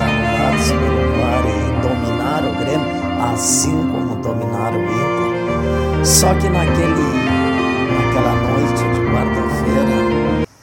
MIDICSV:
0, 0, Header, 1, 4, 480
1, 0, Start_track
1, 0, Key_signature, -2, "major"
1, 0, Tempo, 617920
1, 1374, Time_signature, 4, 2, 24, 8
1, 3783, Tempo, 598205
1, 8256, End_track
2, 0, Start_track
2, 0, Title_t, "Violin"
2, 0, Program_c, 0, 40
2, 56, Note_on_c, 0, 75, 56
2, 104, Note_off_c, 0, 75, 0
2, 174, Note_on_c, 0, 77, 69
2, 410, Note_on_c, 0, 75, 67
2, 421, Note_off_c, 0, 77, 0
2, 529, Note_off_c, 0, 75, 0
2, 537, Note_on_c, 0, 74, 55
2, 583, Note_off_c, 0, 74, 0
2, 655, Note_on_c, 0, 72, 58
2, 887, Note_on_c, 0, 75, 52
2, 899, Note_off_c, 0, 72, 0
2, 1006, Note_off_c, 0, 75, 0
2, 1017, Note_on_c, 0, 74, 51
2, 1131, Note_off_c, 0, 74, 0
2, 1135, Note_on_c, 0, 72, 51
2, 1374, Note_off_c, 0, 72, 0
2, 1381, Note_on_c, 0, 77, 51
2, 3042, Note_off_c, 0, 77, 0
2, 3782, Note_on_c, 0, 74, 60
2, 4122, Note_off_c, 0, 74, 0
2, 4158, Note_on_c, 0, 72, 50
2, 4269, Note_off_c, 0, 72, 0
2, 4274, Note_on_c, 0, 74, 60
2, 4322, Note_off_c, 0, 74, 0
2, 4385, Note_on_c, 0, 72, 56
2, 4637, Note_on_c, 0, 70, 55
2, 4649, Note_off_c, 0, 72, 0
2, 4735, Note_off_c, 0, 70, 0
2, 4740, Note_on_c, 0, 72, 59
2, 4791, Note_off_c, 0, 72, 0
2, 4860, Note_on_c, 0, 74, 55
2, 4924, Note_off_c, 0, 74, 0
2, 5117, Note_on_c, 0, 75, 58
2, 5230, Note_on_c, 0, 72, 62
2, 5242, Note_off_c, 0, 75, 0
2, 5341, Note_off_c, 0, 72, 0
2, 5346, Note_on_c, 0, 74, 61
2, 5410, Note_off_c, 0, 74, 0
2, 5600, Note_on_c, 0, 75, 62
2, 5707, Note_on_c, 0, 77, 72
2, 5719, Note_off_c, 0, 75, 0
2, 5953, Note_on_c, 0, 75, 65
2, 5965, Note_off_c, 0, 77, 0
2, 6186, Note_off_c, 0, 75, 0
2, 6191, Note_on_c, 0, 74, 65
2, 6888, Note_off_c, 0, 74, 0
2, 7616, Note_on_c, 0, 72, 66
2, 7992, Note_on_c, 0, 70, 52
2, 8004, Note_off_c, 0, 72, 0
2, 8098, Note_on_c, 0, 72, 67
2, 8110, Note_off_c, 0, 70, 0
2, 8220, Note_off_c, 0, 72, 0
2, 8230, Note_on_c, 0, 70, 50
2, 8256, Note_off_c, 0, 70, 0
2, 8256, End_track
3, 0, Start_track
3, 0, Title_t, "Cello"
3, 0, Program_c, 1, 42
3, 0, Note_on_c, 1, 69, 60
3, 413, Note_on_c, 1, 67, 55
3, 425, Note_off_c, 1, 69, 0
3, 882, Note_off_c, 1, 67, 0
3, 887, Note_on_c, 1, 63, 55
3, 1379, Note_on_c, 1, 62, 42
3, 1391, Note_off_c, 1, 63, 0
3, 3073, Note_off_c, 1, 62, 0
3, 3303, Note_on_c, 1, 65, 48
3, 4264, Note_on_c, 1, 67, 53
3, 4276, Note_off_c, 1, 65, 0
3, 5226, Note_off_c, 1, 67, 0
3, 5231, Note_on_c, 1, 69, 54
3, 5701, Note_on_c, 1, 67, 57
3, 5713, Note_off_c, 1, 69, 0
3, 6191, Note_off_c, 1, 67, 0
3, 6196, Note_on_c, 1, 65, 54
3, 6430, Note_off_c, 1, 65, 0
3, 6443, Note_on_c, 1, 62, 52
3, 6508, Note_off_c, 1, 62, 0
3, 6667, Note_on_c, 1, 65, 63
3, 7139, Note_on_c, 1, 67, 52
3, 7151, Note_off_c, 1, 65, 0
3, 7627, Note_on_c, 1, 65, 53
3, 7639, Note_off_c, 1, 67, 0
3, 8102, Note_off_c, 1, 65, 0
3, 8107, Note_on_c, 1, 63, 46
3, 8256, Note_off_c, 1, 63, 0
3, 8256, End_track
4, 0, Start_track
4, 0, Title_t, "Grand piano"
4, 0, Program_c, 2, 0
4, 0, Control_c, 2, 64, 127
4, 0, Note_on_c, 2, 38, 43
4, 0, Note_on_c, 2, 50, 36
4, 0, Note_on_c, 2, 62, 35
4, 0, Note_on_c, 2, 65, 39
4, 55, Note_off_c, 2, 62, 0
4, 55, Note_on_c, 2, 62, 41
4, 171, Note_off_c, 2, 65, 0
4, 171, Note_on_c, 2, 65, 36
4, 246, Note_off_c, 2, 62, 0
4, 289, Note_off_c, 2, 50, 0
4, 289, Note_on_c, 2, 50, 34
4, 363, Note_off_c, 2, 65, 0
4, 399, Note_off_c, 2, 38, 0
4, 405, Note_on_c, 2, 39, 46
4, 410, Note_off_c, 2, 50, 0
4, 428, Control_c, 2, 64, 0
4, 524, Note_on_c, 2, 60, 37
4, 566, Control_c, 2, 64, 127
4, 639, Note_on_c, 2, 67, 37
4, 715, Note_off_c, 2, 60, 0
4, 759, Note_on_c, 2, 46, 33
4, 833, Note_off_c, 2, 67, 0
4, 869, Note_off_c, 2, 39, 0
4, 880, Note_on_c, 2, 39, 36
4, 953, Note_off_c, 2, 46, 0
4, 1004, Note_on_c, 2, 60, 28
4, 1116, Note_on_c, 2, 67, 34
4, 1201, Note_off_c, 2, 60, 0
4, 1248, Note_on_c, 2, 46, 27
4, 1320, Note_off_c, 2, 67, 0
4, 1358, Note_off_c, 2, 39, 0
4, 1369, Note_on_c, 2, 41, 40
4, 1373, Note_off_c, 2, 46, 0
4, 1391, Control_c, 2, 64, 0
4, 1489, Note_on_c, 2, 62, 27
4, 1528, Control_c, 2, 64, 127
4, 1608, Note_on_c, 2, 65, 28
4, 1688, Note_off_c, 2, 62, 0
4, 1734, Note_on_c, 2, 53, 27
4, 1808, Note_off_c, 2, 65, 0
4, 1849, Note_off_c, 2, 41, 0
4, 1860, Note_on_c, 2, 41, 28
4, 1933, Note_off_c, 2, 53, 0
4, 1973, Note_on_c, 2, 62, 28
4, 2100, Note_on_c, 2, 65, 24
4, 2173, Note_off_c, 2, 62, 0
4, 2220, Note_on_c, 2, 53, 27
4, 2296, Note_off_c, 2, 65, 0
4, 2331, Note_off_c, 2, 41, 0
4, 2342, Note_on_c, 2, 41, 35
4, 2344, Note_off_c, 2, 53, 0
4, 2361, Control_c, 2, 64, 0
4, 2458, Note_on_c, 2, 60, 25
4, 2505, Control_c, 2, 64, 127
4, 2577, Note_on_c, 2, 65, 26
4, 2656, Note_off_c, 2, 60, 0
4, 2706, Note_on_c, 2, 48, 26
4, 2775, Note_off_c, 2, 65, 0
4, 2809, Note_off_c, 2, 41, 0
4, 2820, Note_on_c, 2, 41, 27
4, 2900, Note_off_c, 2, 48, 0
4, 2947, Note_on_c, 2, 60, 23
4, 3074, Note_on_c, 2, 65, 26
4, 3141, Note_off_c, 2, 60, 0
4, 3189, Note_on_c, 2, 48, 24
4, 3264, Note_off_c, 2, 65, 0
4, 3290, Note_off_c, 2, 41, 0
4, 3308, Note_on_c, 2, 46, 40
4, 3309, Note_off_c, 2, 48, 0
4, 3325, Control_c, 2, 64, 0
4, 3428, Note_on_c, 2, 58, 31
4, 3453, Control_c, 2, 64, 127
4, 3544, Note_on_c, 2, 65, 32
4, 3617, Note_off_c, 2, 58, 0
4, 3662, Note_on_c, 2, 53, 30
4, 3735, Note_off_c, 2, 65, 0
4, 3775, Note_off_c, 2, 46, 0
4, 3787, Note_on_c, 2, 46, 34
4, 3855, Note_off_c, 2, 53, 0
4, 3907, Note_on_c, 2, 58, 34
4, 4033, Note_on_c, 2, 65, 33
4, 4101, Note_off_c, 2, 58, 0
4, 4152, Note_on_c, 2, 53, 32
4, 4225, Note_off_c, 2, 65, 0
4, 4257, Note_off_c, 2, 46, 0
4, 4272, Note_off_c, 2, 53, 0
4, 4272, Note_on_c, 2, 39, 41
4, 4286, Control_c, 2, 64, 0
4, 4391, Note_on_c, 2, 55, 34
4, 4423, Control_c, 2, 64, 127
4, 4515, Note_on_c, 2, 67, 36
4, 4585, Note_off_c, 2, 55, 0
4, 4636, Note_on_c, 2, 51, 33
4, 4707, Note_off_c, 2, 67, 0
4, 4744, Note_off_c, 2, 39, 0
4, 4756, Note_on_c, 2, 39, 37
4, 4827, Note_off_c, 2, 51, 0
4, 4879, Note_on_c, 2, 55, 31
4, 4990, Note_on_c, 2, 67, 38
4, 5069, Note_off_c, 2, 55, 0
4, 5115, Note_on_c, 2, 51, 32
4, 5184, Note_off_c, 2, 67, 0
4, 5221, Note_off_c, 2, 39, 0
4, 5231, Note_on_c, 2, 41, 49
4, 5234, Note_off_c, 2, 51, 0
4, 5249, Control_c, 2, 64, 0
4, 5353, Note_on_c, 2, 57, 36
4, 5373, Control_c, 2, 64, 127
4, 5474, Note_on_c, 2, 65, 37
4, 5546, Note_off_c, 2, 57, 0
4, 5598, Note_on_c, 2, 48, 37
4, 5667, Note_off_c, 2, 65, 0
4, 5710, Note_off_c, 2, 41, 0
4, 5722, Note_on_c, 2, 41, 40
4, 5790, Note_off_c, 2, 48, 0
4, 5838, Note_on_c, 2, 57, 38
4, 5963, Note_on_c, 2, 65, 37
4, 6030, Note_off_c, 2, 57, 0
4, 6086, Note_on_c, 2, 48, 37
4, 6153, Note_off_c, 2, 65, 0
4, 6187, Note_off_c, 2, 41, 0
4, 6201, Note_on_c, 2, 34, 47
4, 6202, Note_off_c, 2, 48, 0
4, 6213, Control_c, 2, 64, 0
4, 6325, Note_on_c, 2, 58, 36
4, 6331, Control_c, 2, 64, 127
4, 6442, Note_on_c, 2, 65, 42
4, 6510, Note_off_c, 2, 58, 0
4, 6558, Note_on_c, 2, 41, 39
4, 6627, Note_off_c, 2, 65, 0
4, 6665, Note_off_c, 2, 34, 0
4, 6677, Note_on_c, 2, 34, 39
4, 6744, Note_off_c, 2, 41, 0
4, 6795, Note_on_c, 2, 58, 38
4, 6915, Note_on_c, 2, 65, 40
4, 6980, Note_off_c, 2, 58, 0
4, 7029, Note_on_c, 2, 41, 35
4, 7099, Note_off_c, 2, 65, 0
4, 7131, Note_off_c, 2, 34, 0
4, 7145, Note_off_c, 2, 41, 0
4, 7151, Note_on_c, 2, 38, 52
4, 7158, Control_c, 2, 64, 0
4, 7264, Control_c, 2, 64, 127
4, 7267, Note_on_c, 2, 58, 35
4, 7387, Note_on_c, 2, 65, 37
4, 7456, Note_off_c, 2, 58, 0
4, 7505, Note_on_c, 2, 50, 35
4, 7575, Note_off_c, 2, 65, 0
4, 7618, Note_off_c, 2, 38, 0
4, 7630, Note_on_c, 2, 38, 37
4, 7694, Note_off_c, 2, 50, 0
4, 7751, Note_on_c, 2, 58, 37
4, 7874, Note_on_c, 2, 65, 36
4, 7938, Note_off_c, 2, 58, 0
4, 7996, Note_on_c, 2, 50, 34
4, 8060, Note_off_c, 2, 65, 0
4, 8092, Note_off_c, 2, 38, 0
4, 8109, Note_off_c, 2, 50, 0
4, 8113, Note_on_c, 2, 39, 44
4, 8117, Control_c, 2, 64, 0
4, 8248, Control_c, 2, 64, 127
4, 8256, Note_off_c, 2, 39, 0
4, 8256, End_track
0, 0, End_of_file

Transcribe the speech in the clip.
anulados pelo VAR e dominaram o Grêmio, assim como dominaram o Inter. Só que naquele, naquela noite de quarta-feira